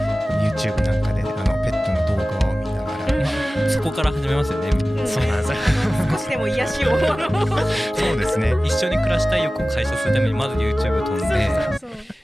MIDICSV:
0, 0, Header, 1, 5, 480
1, 0, Start_track
1, 0, Tempo, 465477
1, 1506, Time_signature, 7, 3, 24, 8
1, 12151, End_track
2, 0, Start_track
2, 0, Title_t, "Clarinet"
2, 0, Program_c, 0, 71
2, 39, Note_on_c, 0, 76, 108
2, 272, Note_on_c, 0, 75, 117
2, 288, Note_off_c, 0, 76, 0
2, 544, Note_on_c, 0, 72, 84
2, 559, Note_off_c, 0, 75, 0
2, 785, Note_off_c, 0, 72, 0
2, 791, Note_on_c, 0, 72, 92
2, 1025, Note_off_c, 0, 72, 0
2, 1535, Note_on_c, 0, 75, 95
2, 1760, Note_off_c, 0, 75, 0
2, 1774, Note_on_c, 0, 76, 116
2, 2012, Note_on_c, 0, 75, 117
2, 2027, Note_off_c, 0, 76, 0
2, 2237, Note_off_c, 0, 75, 0
2, 2244, Note_on_c, 0, 72, 81
2, 2463, Note_off_c, 0, 72, 0
2, 2474, Note_on_c, 0, 72, 84
2, 2707, Note_off_c, 0, 72, 0
2, 3175, Note_on_c, 0, 72, 111
2, 3360, Note_on_c, 0, 75, 50
2, 3376, Note_off_c, 0, 72, 0
2, 3424, Note_on_c, 0, 73, 125
2, 3440, Note_off_c, 0, 75, 0
2, 3613, Note_off_c, 0, 73, 0
2, 3613, Note_on_c, 0, 73, 78
2, 3658, Note_on_c, 0, 72, 121
2, 3673, Note_off_c, 0, 73, 0
2, 3908, Note_on_c, 0, 68, 98
2, 3924, Note_off_c, 0, 72, 0
2, 4138, Note_off_c, 0, 68, 0
2, 4144, Note_on_c, 0, 68, 93
2, 4384, Note_on_c, 0, 69, 101
2, 4399, Note_off_c, 0, 68, 0
2, 4603, Note_off_c, 0, 69, 0
2, 4609, Note_on_c, 0, 69, 85
2, 4830, Note_on_c, 0, 68, 101
2, 4846, Note_off_c, 0, 69, 0
2, 6300, Note_off_c, 0, 68, 0
2, 6557, Note_on_c, 0, 72, 87
2, 6817, Note_on_c, 0, 73, 99
2, 6832, Note_off_c, 0, 72, 0
2, 7044, Note_on_c, 0, 72, 123
2, 7060, Note_off_c, 0, 73, 0
2, 7302, Note_on_c, 0, 68, 98
2, 7317, Note_off_c, 0, 72, 0
2, 7524, Note_off_c, 0, 68, 0
2, 7531, Note_on_c, 0, 68, 76
2, 7769, Note_on_c, 0, 69, 85
2, 7785, Note_off_c, 0, 68, 0
2, 8001, Note_on_c, 0, 68, 77
2, 8016, Note_off_c, 0, 69, 0
2, 8215, Note_off_c, 0, 68, 0
2, 8221, Note_on_c, 0, 68, 110
2, 8483, Note_on_c, 0, 69, 92
2, 8499, Note_off_c, 0, 68, 0
2, 8710, Note_on_c, 0, 68, 96
2, 8725, Note_off_c, 0, 69, 0
2, 8781, Note_on_c, 0, 66, 89
2, 8796, Note_off_c, 0, 68, 0
2, 8846, Note_on_c, 0, 68, 93
2, 8862, Note_off_c, 0, 66, 0
2, 8966, Note_on_c, 0, 72, 101
2, 8982, Note_off_c, 0, 68, 0
2, 9197, Note_on_c, 0, 75, 121
2, 9213, Note_off_c, 0, 72, 0
2, 9263, Note_on_c, 0, 76, 101
2, 9278, Note_off_c, 0, 75, 0
2, 9333, Note_on_c, 0, 75, 120
2, 9349, Note_off_c, 0, 76, 0
2, 9881, Note_off_c, 0, 75, 0
2, 9887, Note_on_c, 0, 72, 93
2, 10158, Note_on_c, 0, 73, 115
2, 10174, Note_off_c, 0, 72, 0
2, 10382, Note_on_c, 0, 72, 127
2, 10398, Note_off_c, 0, 73, 0
2, 10591, Note_on_c, 0, 69, 54
2, 10607, Note_off_c, 0, 72, 0
2, 10653, Note_on_c, 0, 68, 90
2, 10668, Note_off_c, 0, 69, 0
2, 10882, Note_off_c, 0, 68, 0
2, 10888, Note_on_c, 0, 68, 107
2, 11111, Note_on_c, 0, 69, 94
2, 11126, Note_off_c, 0, 68, 0
2, 11184, Note_on_c, 0, 72, 91
2, 11199, Note_off_c, 0, 69, 0
2, 11232, Note_on_c, 0, 69, 105
2, 11247, Note_off_c, 0, 72, 0
2, 11344, Note_on_c, 0, 68, 93
2, 11360, Note_off_c, 0, 69, 0
2, 11573, Note_on_c, 0, 76, 105
2, 11588, Note_off_c, 0, 68, 0
2, 11830, Note_on_c, 0, 75, 98
2, 11845, Note_off_c, 0, 76, 0
2, 12083, Note_on_c, 0, 73, 112
2, 12099, Note_off_c, 0, 75, 0
2, 12151, Note_off_c, 0, 73, 0
2, 12151, End_track
3, 0, Start_track
3, 0, Title_t, "Hammered dulcimer"
3, 0, Program_c, 1, 15
3, 76, Note_on_c, 1, 56, 58
3, 83, Note_on_c, 1, 60, 60
3, 86, Note_on_c, 1, 63, 63
3, 93, Note_on_c, 1, 68, 67
3, 255, Note_off_c, 1, 60, 0
3, 256, Note_off_c, 1, 63, 0
3, 260, Note_off_c, 1, 68, 0
3, 547, Note_off_c, 1, 56, 0
3, 560, Note_on_c, 1, 56, 69
3, 569, Note_on_c, 1, 60, 67
3, 579, Note_on_c, 1, 63, 62
3, 582, Note_on_c, 1, 68, 81
3, 742, Note_off_c, 1, 60, 0
3, 747, Note_off_c, 1, 63, 0
3, 749, Note_off_c, 1, 68, 0
3, 1035, Note_off_c, 1, 56, 0
3, 1047, Note_on_c, 1, 56, 72
3, 1054, Note_on_c, 1, 60, 50
3, 1059, Note_on_c, 1, 63, 56
3, 1066, Note_on_c, 1, 68, 73
3, 1221, Note_off_c, 1, 60, 0
3, 1224, Note_off_c, 1, 63, 0
3, 1227, Note_off_c, 1, 68, 0
3, 1260, Note_off_c, 1, 56, 0
3, 1273, Note_on_c, 1, 56, 74
3, 1275, Note_on_c, 1, 60, 72
3, 1286, Note_on_c, 1, 68, 86
3, 1288, Note_on_c, 1, 63, 84
3, 1446, Note_off_c, 1, 60, 0
3, 1452, Note_off_c, 1, 68, 0
3, 1453, Note_off_c, 1, 63, 0
3, 1743, Note_off_c, 1, 56, 0
3, 1756, Note_on_c, 1, 56, 70
3, 1767, Note_on_c, 1, 60, 63
3, 1771, Note_on_c, 1, 63, 65
3, 1773, Note_on_c, 1, 68, 62
3, 1938, Note_off_c, 1, 60, 0
3, 1940, Note_off_c, 1, 63, 0
3, 1941, Note_off_c, 1, 68, 0
3, 2225, Note_off_c, 1, 56, 0
3, 2237, Note_on_c, 1, 56, 73
3, 2240, Note_on_c, 1, 60, 64
3, 2245, Note_on_c, 1, 63, 61
3, 2255, Note_on_c, 1, 68, 81
3, 2418, Note_off_c, 1, 60, 0
3, 2421, Note_off_c, 1, 63, 0
3, 2426, Note_off_c, 1, 68, 0
3, 2706, Note_off_c, 1, 56, 0
3, 2719, Note_on_c, 1, 56, 68
3, 2723, Note_on_c, 1, 60, 51
3, 2728, Note_on_c, 1, 63, 65
3, 2735, Note_on_c, 1, 68, 76
3, 2897, Note_off_c, 1, 60, 0
3, 2899, Note_off_c, 1, 63, 0
3, 2903, Note_off_c, 1, 68, 0
3, 2932, Note_off_c, 1, 56, 0
3, 2943, Note_on_c, 1, 60, 74
3, 2944, Note_on_c, 1, 56, 82
3, 2957, Note_on_c, 1, 68, 93
3, 2958, Note_on_c, 1, 63, 85
3, 3121, Note_off_c, 1, 60, 0
3, 3128, Note_off_c, 1, 68, 0
3, 3129, Note_off_c, 1, 63, 0
3, 3239, Note_off_c, 1, 56, 0
3, 3414, Note_on_c, 1, 61, 65
3, 3415, Note_on_c, 1, 56, 68
3, 3423, Note_on_c, 1, 64, 54
3, 3433, Note_on_c, 1, 68, 71
3, 3602, Note_off_c, 1, 61, 0
3, 3607, Note_off_c, 1, 64, 0
3, 3612, Note_off_c, 1, 68, 0
3, 3901, Note_off_c, 1, 56, 0
3, 3914, Note_on_c, 1, 56, 79
3, 3922, Note_on_c, 1, 61, 70
3, 3925, Note_on_c, 1, 64, 66
3, 3930, Note_on_c, 1, 68, 71
3, 4101, Note_off_c, 1, 61, 0
3, 4102, Note_off_c, 1, 64, 0
3, 4104, Note_off_c, 1, 68, 0
3, 4386, Note_off_c, 1, 56, 0
3, 4398, Note_on_c, 1, 56, 74
3, 4402, Note_on_c, 1, 61, 49
3, 4408, Note_on_c, 1, 64, 59
3, 4414, Note_on_c, 1, 68, 70
3, 4577, Note_off_c, 1, 61, 0
3, 4580, Note_off_c, 1, 64, 0
3, 4583, Note_off_c, 1, 68, 0
3, 4611, Note_off_c, 1, 56, 0
3, 4623, Note_on_c, 1, 56, 73
3, 4631, Note_on_c, 1, 61, 66
3, 4638, Note_on_c, 1, 64, 63
3, 4645, Note_on_c, 1, 68, 76
3, 4806, Note_off_c, 1, 61, 0
3, 4809, Note_off_c, 1, 64, 0
3, 4813, Note_off_c, 1, 68, 0
3, 4920, Note_off_c, 1, 56, 0
3, 5123, Note_on_c, 1, 56, 70
3, 5123, Note_on_c, 1, 60, 63
3, 5132, Note_on_c, 1, 63, 71
3, 5139, Note_on_c, 1, 68, 67
3, 5297, Note_off_c, 1, 60, 0
3, 5302, Note_off_c, 1, 63, 0
3, 5305, Note_off_c, 1, 68, 0
3, 5590, Note_off_c, 1, 56, 0
3, 5603, Note_on_c, 1, 56, 81
3, 5607, Note_on_c, 1, 60, 79
3, 5614, Note_on_c, 1, 63, 79
3, 5619, Note_on_c, 1, 68, 84
3, 5783, Note_off_c, 1, 60, 0
3, 5786, Note_off_c, 1, 63, 0
3, 5789, Note_off_c, 1, 68, 0
3, 6063, Note_off_c, 1, 56, 0
3, 6075, Note_on_c, 1, 56, 73
3, 6083, Note_on_c, 1, 60, 61
3, 6088, Note_on_c, 1, 63, 67
3, 6099, Note_on_c, 1, 68, 77
3, 6257, Note_off_c, 1, 60, 0
3, 6260, Note_off_c, 1, 63, 0
3, 6265, Note_off_c, 1, 68, 0
3, 6299, Note_off_c, 1, 56, 0
3, 6311, Note_on_c, 1, 56, 75
3, 6316, Note_on_c, 1, 60, 81
3, 6321, Note_on_c, 1, 63, 79
3, 6325, Note_on_c, 1, 68, 88
3, 6488, Note_off_c, 1, 60, 0
3, 6490, Note_off_c, 1, 63, 0
3, 6492, Note_off_c, 1, 68, 0
3, 6599, Note_off_c, 1, 56, 0
3, 6788, Note_on_c, 1, 56, 64
3, 6796, Note_on_c, 1, 60, 59
3, 6805, Note_on_c, 1, 63, 68
3, 6806, Note_on_c, 1, 68, 87
3, 6972, Note_off_c, 1, 60, 0
3, 6977, Note_off_c, 1, 63, 0
3, 6978, Note_off_c, 1, 68, 0
3, 7273, Note_off_c, 1, 56, 0
3, 7285, Note_on_c, 1, 56, 71
3, 7289, Note_on_c, 1, 60, 65
3, 7292, Note_on_c, 1, 63, 65
3, 7300, Note_on_c, 1, 68, 71
3, 7463, Note_off_c, 1, 60, 0
3, 7465, Note_off_c, 1, 63, 0
3, 7469, Note_off_c, 1, 68, 0
3, 7752, Note_off_c, 1, 56, 0
3, 7764, Note_on_c, 1, 56, 55
3, 7777, Note_on_c, 1, 60, 54
3, 7780, Note_on_c, 1, 63, 62
3, 7790, Note_on_c, 1, 68, 82
3, 7943, Note_off_c, 1, 60, 0
3, 7944, Note_off_c, 1, 63, 0
3, 7950, Note_off_c, 1, 68, 0
3, 7978, Note_off_c, 1, 56, 0
3, 7990, Note_on_c, 1, 56, 65
3, 7997, Note_on_c, 1, 60, 64
3, 8003, Note_on_c, 1, 63, 58
3, 8012, Note_on_c, 1, 68, 71
3, 8167, Note_off_c, 1, 60, 0
3, 8170, Note_off_c, 1, 63, 0
3, 8174, Note_off_c, 1, 68, 0
3, 8470, Note_off_c, 1, 56, 0
3, 8482, Note_on_c, 1, 56, 81
3, 8487, Note_on_c, 1, 60, 64
3, 8493, Note_on_c, 1, 63, 70
3, 8503, Note_on_c, 1, 68, 90
3, 8656, Note_off_c, 1, 60, 0
3, 8660, Note_off_c, 1, 63, 0
3, 8665, Note_off_c, 1, 68, 0
3, 8963, Note_off_c, 1, 56, 0
3, 8975, Note_on_c, 1, 56, 79
3, 8975, Note_on_c, 1, 60, 68
3, 8987, Note_on_c, 1, 63, 73
3, 8989, Note_on_c, 1, 68, 82
3, 9145, Note_off_c, 1, 60, 0
3, 9151, Note_off_c, 1, 63, 0
3, 9151, Note_off_c, 1, 68, 0
3, 9433, Note_off_c, 1, 56, 0
3, 9445, Note_on_c, 1, 56, 74
3, 9454, Note_on_c, 1, 60, 64
3, 9458, Note_on_c, 1, 63, 58
3, 9463, Note_on_c, 1, 68, 83
3, 9620, Note_off_c, 1, 60, 0
3, 9622, Note_off_c, 1, 63, 0
3, 9624, Note_off_c, 1, 68, 0
3, 9658, Note_off_c, 1, 56, 0
3, 9671, Note_on_c, 1, 56, 79
3, 9677, Note_on_c, 1, 60, 73
3, 9682, Note_on_c, 1, 63, 75
3, 9684, Note_on_c, 1, 68, 90
3, 9846, Note_off_c, 1, 60, 0
3, 9848, Note_off_c, 1, 63, 0
3, 9849, Note_off_c, 1, 68, 0
3, 9954, Note_off_c, 1, 56, 0
3, 10144, Note_on_c, 1, 56, 66
3, 10153, Note_on_c, 1, 61, 70
3, 10160, Note_on_c, 1, 64, 57
3, 10165, Note_on_c, 1, 68, 77
3, 10329, Note_off_c, 1, 61, 0
3, 10332, Note_off_c, 1, 64, 0
3, 10334, Note_off_c, 1, 68, 0
3, 10632, Note_off_c, 1, 56, 0
3, 10640, Note_on_c, 1, 56, 70
3, 10647, Note_on_c, 1, 61, 73
3, 10651, Note_on_c, 1, 64, 63
3, 10660, Note_on_c, 1, 68, 83
3, 10819, Note_off_c, 1, 61, 0
3, 10820, Note_off_c, 1, 64, 0
3, 10826, Note_off_c, 1, 68, 0
3, 11095, Note_off_c, 1, 56, 0
3, 11107, Note_on_c, 1, 56, 76
3, 11117, Note_on_c, 1, 61, 59
3, 11123, Note_on_c, 1, 64, 63
3, 11133, Note_on_c, 1, 68, 79
3, 11291, Note_off_c, 1, 61, 0
3, 11294, Note_off_c, 1, 64, 0
3, 11299, Note_off_c, 1, 68, 0
3, 11332, Note_off_c, 1, 56, 0
3, 11344, Note_on_c, 1, 56, 69
3, 11345, Note_on_c, 1, 61, 77
3, 11356, Note_on_c, 1, 64, 64
3, 11359, Note_on_c, 1, 68, 81
3, 11519, Note_off_c, 1, 61, 0
3, 11524, Note_off_c, 1, 64, 0
3, 11525, Note_off_c, 1, 68, 0
3, 11811, Note_off_c, 1, 56, 0
3, 11824, Note_on_c, 1, 56, 76
3, 11836, Note_on_c, 1, 61, 63
3, 11842, Note_on_c, 1, 64, 63
3, 11846, Note_on_c, 1, 68, 74
3, 12009, Note_off_c, 1, 61, 0
3, 12012, Note_off_c, 1, 64, 0
3, 12014, Note_off_c, 1, 68, 0
3, 12151, Note_off_c, 1, 56, 0
3, 12151, End_track
4, 0, Start_track
4, 0, Title_t, "Upright bass"
4, 0, Program_c, 2, 32
4, 0, Note_on_c, 2, 32, 90
4, 113, Note_off_c, 2, 32, 0
4, 310, Note_on_c, 2, 39, 85
4, 604, Note_off_c, 2, 39, 0
4, 798, Note_on_c, 2, 32, 109
4, 1222, Note_off_c, 2, 32, 0
4, 1497, Note_on_c, 2, 32, 81
4, 1793, Note_off_c, 2, 32, 0
4, 1977, Note_on_c, 2, 39, 79
4, 2276, Note_off_c, 2, 39, 0
4, 2470, Note_on_c, 2, 32, 84
4, 2897, Note_off_c, 2, 32, 0
4, 3162, Note_on_c, 2, 37, 81
4, 3463, Note_off_c, 2, 37, 0
4, 3667, Note_on_c, 2, 32, 89
4, 3963, Note_off_c, 2, 32, 0
4, 4165, Note_on_c, 2, 37, 94
4, 4587, Note_off_c, 2, 37, 0
4, 4866, Note_on_c, 2, 32, 89
4, 5160, Note_off_c, 2, 32, 0
4, 5355, Note_on_c, 2, 39, 87
4, 5648, Note_off_c, 2, 39, 0
4, 5841, Note_on_c, 2, 32, 105
4, 6264, Note_off_c, 2, 32, 0
4, 6548, Note_on_c, 2, 32, 87
4, 6841, Note_off_c, 2, 32, 0
4, 7033, Note_on_c, 2, 39, 93
4, 7326, Note_off_c, 2, 39, 0
4, 7519, Note_on_c, 2, 32, 105
4, 7941, Note_off_c, 2, 32, 0
4, 8224, Note_on_c, 2, 32, 68
4, 8517, Note_off_c, 2, 32, 0
4, 8702, Note_on_c, 2, 39, 100
4, 8998, Note_off_c, 2, 39, 0
4, 9194, Note_on_c, 2, 32, 86
4, 9617, Note_off_c, 2, 32, 0
4, 9894, Note_on_c, 2, 37, 102
4, 10189, Note_off_c, 2, 37, 0
4, 10383, Note_on_c, 2, 32, 109
4, 10678, Note_off_c, 2, 32, 0
4, 10870, Note_on_c, 2, 37, 105
4, 11294, Note_off_c, 2, 37, 0
4, 11583, Note_on_c, 2, 37, 89
4, 11875, Note_off_c, 2, 37, 0
4, 12066, Note_on_c, 2, 32, 82
4, 12151, Note_off_c, 2, 32, 0
4, 12151, End_track
5, 0, Start_track
5, 0, Title_t, "Drums"
5, 78, Note_on_c, 9, 38, 29
5, 182, Note_off_c, 9, 38, 0
5, 199, Note_on_c, 9, 38, 26
5, 302, Note_off_c, 9, 38, 0
5, 305, Note_on_c, 9, 38, 27
5, 408, Note_off_c, 9, 38, 0
5, 451, Note_on_c, 9, 38, 28
5, 554, Note_off_c, 9, 38, 0
5, 572, Note_on_c, 9, 38, 30
5, 675, Note_off_c, 9, 38, 0
5, 689, Note_on_c, 9, 38, 32
5, 792, Note_off_c, 9, 38, 0
5, 806, Note_on_c, 9, 36, 88
5, 909, Note_off_c, 9, 36, 0
5, 935, Note_on_c, 9, 38, 29
5, 1038, Note_off_c, 9, 38, 0
5, 1052, Note_on_c, 9, 38, 31
5, 1155, Note_off_c, 9, 38, 0
5, 1279, Note_on_c, 9, 38, 33
5, 1382, Note_off_c, 9, 38, 0
5, 1401, Note_on_c, 9, 38, 32
5, 1504, Note_off_c, 9, 38, 0
5, 1504, Note_on_c, 9, 36, 93
5, 1607, Note_off_c, 9, 36, 0
5, 1766, Note_on_c, 9, 38, 27
5, 1869, Note_off_c, 9, 38, 0
5, 1882, Note_on_c, 9, 38, 27
5, 1985, Note_off_c, 9, 38, 0
5, 2005, Note_on_c, 9, 38, 36
5, 2108, Note_off_c, 9, 38, 0
5, 2131, Note_on_c, 9, 38, 34
5, 2234, Note_off_c, 9, 38, 0
5, 2248, Note_on_c, 9, 38, 36
5, 2351, Note_off_c, 9, 38, 0
5, 2376, Note_on_c, 9, 38, 31
5, 2479, Note_off_c, 9, 38, 0
5, 2485, Note_on_c, 9, 36, 103
5, 2588, Note_off_c, 9, 36, 0
5, 2734, Note_on_c, 9, 38, 30
5, 2837, Note_off_c, 9, 38, 0
5, 2964, Note_on_c, 9, 38, 37
5, 3068, Note_off_c, 9, 38, 0
5, 3076, Note_on_c, 9, 38, 39
5, 3179, Note_off_c, 9, 38, 0
5, 3188, Note_on_c, 9, 36, 100
5, 3291, Note_off_c, 9, 36, 0
5, 3447, Note_on_c, 9, 38, 25
5, 3550, Note_off_c, 9, 38, 0
5, 3554, Note_on_c, 9, 38, 32
5, 3657, Note_off_c, 9, 38, 0
5, 3679, Note_on_c, 9, 38, 28
5, 3782, Note_off_c, 9, 38, 0
5, 3809, Note_on_c, 9, 38, 30
5, 3912, Note_off_c, 9, 38, 0
5, 3925, Note_on_c, 9, 38, 25
5, 4029, Note_off_c, 9, 38, 0
5, 4046, Note_on_c, 9, 38, 31
5, 4149, Note_off_c, 9, 38, 0
5, 4163, Note_on_c, 9, 36, 88
5, 4266, Note_off_c, 9, 36, 0
5, 4285, Note_on_c, 9, 38, 29
5, 4388, Note_off_c, 9, 38, 0
5, 4396, Note_on_c, 9, 38, 27
5, 4499, Note_off_c, 9, 38, 0
5, 4639, Note_on_c, 9, 38, 31
5, 4742, Note_off_c, 9, 38, 0
5, 4751, Note_on_c, 9, 38, 31
5, 4854, Note_off_c, 9, 38, 0
5, 4864, Note_on_c, 9, 36, 95
5, 4967, Note_off_c, 9, 36, 0
5, 4992, Note_on_c, 9, 38, 18
5, 5095, Note_off_c, 9, 38, 0
5, 5118, Note_on_c, 9, 38, 28
5, 5222, Note_off_c, 9, 38, 0
5, 5244, Note_on_c, 9, 38, 31
5, 5347, Note_off_c, 9, 38, 0
5, 5357, Note_on_c, 9, 38, 30
5, 5460, Note_off_c, 9, 38, 0
5, 5483, Note_on_c, 9, 38, 29
5, 5586, Note_off_c, 9, 38, 0
5, 5620, Note_on_c, 9, 38, 27
5, 5723, Note_off_c, 9, 38, 0
5, 5736, Note_on_c, 9, 38, 23
5, 5839, Note_off_c, 9, 38, 0
5, 5852, Note_on_c, 9, 36, 95
5, 5955, Note_off_c, 9, 36, 0
5, 5981, Note_on_c, 9, 38, 26
5, 6084, Note_off_c, 9, 38, 0
5, 6089, Note_on_c, 9, 38, 26
5, 6192, Note_off_c, 9, 38, 0
5, 6209, Note_on_c, 9, 38, 23
5, 6312, Note_off_c, 9, 38, 0
5, 6318, Note_on_c, 9, 38, 25
5, 6421, Note_off_c, 9, 38, 0
5, 12151, End_track
0, 0, End_of_file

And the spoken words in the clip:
YouTube なんかであのペットの動画を見ながら、うん。まそこから始めますよねみんな、うん。そうなんです少しでも癒しを。そうですね。一緒に暮らしたい欲を解消するためにまず YouTube 飛んそうでそうそう。